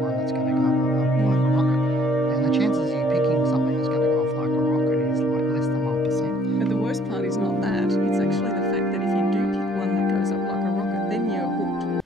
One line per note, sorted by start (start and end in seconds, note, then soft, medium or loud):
0.00 5.86 C3 medium
0.00 7.73 C4 medium
0.00 5.83 D#4 medium
0.00 12.00 A#4 medium
0.00 7.72 D5 medium
0.00 0.20 G5 medium
5.83 10.54 G3 medium
6.40 12.00 F4 medium
6.49 10.55 D4 medium
7.94 12.00 G5 medium
10.53 12.00 F3 medium
10.91 12.00 C4 medium
11.31 12.00 G#4 medium
11.36 12.00 D#4 medium